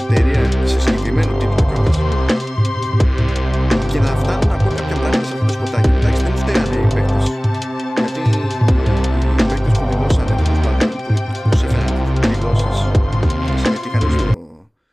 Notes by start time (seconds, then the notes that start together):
Already playing: C3 C4 G4 G5
0.09 mid tom
0.16 C2, kick, closed hi-hat
0.34 closed hi-hat, mid tom
0.45 open hi-hat
0.52 closed hi-hat
0.70 C2, closed hi-hat
0.87 G1, snare, closed hi-hat
0.95 C6, open hi-hat
1.05 closed hi-hat
1.16 mid tom
1.23 closed hi-hat
1.41 closed hi-hat
1.58 kick, closed hi-hat
1.76 closed hi-hat, mid tom
1.87 D#2, kick, open hi-hat
1.94 closed hi-hat
2.12 C2, closed hi-hat
2.30 snare, closed hi-hat
2.40 open hi-hat
2.47 closed hi-hat
2.58 mid tom
2.65 closed hi-hat
2.76 mid tom
2.79 mid tom, open hi-hat
2.88 mid tom
2.93 mid tom
3.00 C2, kick, closed hi-hat
3.18 closed hi-hat, mid tom
3.29 open hi-hat
3.36 closed hi-hat
3.54 C2, closed hi-hat
3.71 G1, snare, closed hi-hat
3.79 G5, open hi-hat
3.89 closed hi-hat
4.00 mid tom
4.07 closed hi-hat
4.25 closed hi-hat
4.42 kick, closed hi-hat
4.60 closed hi-hat, mid tom
4.71 D#2, open hi-hat
4.78 closed hi-hat
4.96 C2, closed hi-hat
5.13 snare, closed hi-hat
5.24 open hi-hat
5.31 closed hi-hat
5.42 mid tom
5.49 closed hi-hat
5.59 mid tom
5.67 open hi-hat
5.77 mid tom
5.84 C2, kick, closed hi-hat
6.02 closed hi-hat, mid tom
6.13 open hi-hat
6.20 closed hi-hat
6.38 C2, closed hi-hat
6.55 G1, snare, closed hi-hat
6.63 A5, open hi-hat
6.73 closed hi-hat
6.84 mid tom
6.91 closed hi-hat
7.09 closed hi-hat
7.26 closed hi-hat
7.44 closed hi-hat, mid tom
7.55 open hi-hat
7.62 closed hi-hat
7.80 closed hi-hat
7.97 snare, closed hi-hat
8.08 open hi-hat
8.15 closed hi-hat
8.26 mid tom, open hi-hat
8.33 closed hi-hat
8.43 mid tom
8.51 open hi-hat
8.61 mid tom
8.68 C2, kick, closed hi-hat
8.86 closed hi-hat, mid tom
8.97 open hi-hat
9.04 closed hi-hat
9.22 C2, closed hi-hat
9.39 G1, snare, closed hi-hat
9.47 G5, open hi-hat
9.57 closed hi-hat
9.68 mid tom
9.75 closed hi-hat
9.93 closed hi-hat
10.10 kick, closed hi-hat
10.28 closed hi-hat, mid tom
10.39 D#2, open hi-hat
10.46 closed hi-hat
10.64 C2, closed hi-hat
10.81 snare, closed hi-hat
10.92 open hi-hat
10.99 closed hi-hat
11.10 mid tom
11.17 closed hi-hat
11.28 F4, mid tom
11.35 open hi-hat
11.45 mid tom
11.52 C2, kick, closed hi-hat
11.70 closed hi-hat, mid tom
11.81 open hi-hat
11.88 closed hi-hat
12.06 C2
12.16 closed hi-hat
12.23 G1, snare, closed hi-hat
12.31 C6, open hi-hat
12.41 closed hi-hat
12.52 mid tom
12.59 closed hi-hat
12.77 closed hi-hat
12.94 kick, closed hi-hat
13.12 closed hi-hat, mid tom
13.23 D#2, kick, open hi-hat
13.30 closed hi-hat
13.48 C2, closed hi-hat
13.65 snare, closed hi-hat
13.76 open hi-hat
13.83 closed hi-hat
13.94 mid tom
14.01 D2, closed hi-hat
14.12 mid tom
14.19 G1, open hi-hat
14.29 mid tom